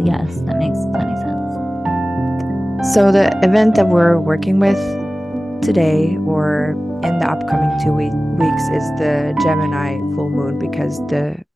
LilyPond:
<<
  \new Staff \with { instrumentName = "Grand piano" } { \time 4/4 \key g \mixolydian \tempo 4 = 64 r8 e''8 f''4 a''4 g''8 f''8 | e''4 d''2~ d''8 f''8 | g''4 a''4 b''2 | }
  \new Staff \with { instrumentName = "Grand piano" } { \time 4/4 \key g \mixolydian \tuplet 3/2 { f,8 c8 g8 c'8 d'8 c'8 f,8 c8 g8 c'8 d'8 c'8 } | \tuplet 3/2 { g,8 g8 d8 b8 d'8 b8 g,8 g8 d8 b8 d'8 b8 } | \tuplet 3/2 { d,8 a,8 d8 c'8 e'8 c'8 g,8 g8 d8 b8 e'8 b8 } | }
>>